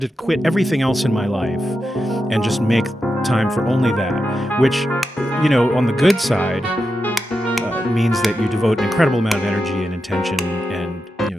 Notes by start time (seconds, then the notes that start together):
0.21 A#3 A#4
0.34 C3 G#3 F#4
0.61 G#3 G#4
0.88 C3 G#3 F#4
1.02 A#3 A#4
1.28 C4 C5
1.41 C3 G#3 F#4
1.69 A#3 A#4
1.82 C4 C5
1.95 C3 G#3 F#4
2.09 A#3 A#4
2.36 G#3 G#4
2.49 G#2 C#3 C4 F4
2.76 A#3 A#4
3.02 G#2 C#3 C4 F4
3.16 C4 C5
3.43 G#3 G#4
3.56 G#2 C#3 C4 F4
3.83 A#3 A#4
3.97 C4 C5
4.09 G#2 C#3 C4 F4
4.23 G#3 G#4
4.50 G#3 G#4
4.63 C#3 A#3 G#4
4.90 F3 F4
5.03 finger snap
5.16 C#3 A#3 G#4
5.30 G#3 G#4
5.57 A#3 A#4
5.70 C#3 A#3 G#4
5.97 G#3 G#4
6.10 A#3 A#4, finger snap
6.23 C#3 A#3 G#4
6.37 G#3 G#4
6.64 F#3 F#4
6.77 A#2 A#3 F4 F#4
7.04 G#3 G#4
7.17 finger snap
7.30 A#2 A#3 F4 F#4
7.44 A#3 A#4
7.58 finger snap
7.71 F#3 F#4
7.84 A#2 A#3 F4 F#4
8.11 F3 F4
8.25 finger snap
8.38 A#2 A#3 F4 F#4
8.78 F#3 C4 G#4
9.31 F#3 C4 G#4, finger snap
10.12 F#3 C4 A#4
10.38 F#3 C4 G#4, finger snap
11.19 G#2 F3 C#4 C5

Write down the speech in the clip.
to quit everything else in my life and just make time for only that, which, you know, on the good side, uh, means that you devote an incredible amount of energy and intention and you know